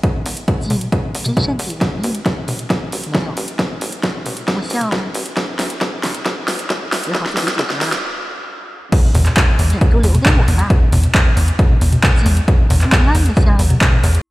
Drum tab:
CC |----------------|----------------|----------------|----------------|
HH |x-oxx-oxx-oxx-ox|x-oxx-oxx-oxx-ox|x-oxx-oxx-oxx-ox|x-oxx-oxx-oxx-ox|
CP |----------------|----------------|----------------|----------------|
SD |----------------|o---o---o---o---|o---o---o---o---|o-o-o-o-o-o-o-o-|
T2 |------o----o----|------o---------|------o----o----|------o---------|
BD |o---o---o---o---|o---o---o---o---|o---o---o---o---|o---o---o---o---|

CC |----------------|x---------------|----------------|----------------|
HH |x-oxx-ox--------|x-oxx-oxx-oxx-ox|x-oxx-oxx-oxx-ox|x-oxx-oxx-oxx-ox|
CP |----------------|---xx-------x---|----x-------x---|---xx-------x---|
SD |oooooooo--------|----------------|----------------|----------------|
T2 |------o---------|--o--------o-o--|--o------o-o----|--o--------o-o--|
BD |o---o-----------|o---o---o---o---|o---o---o---o---|o---o---o---o---|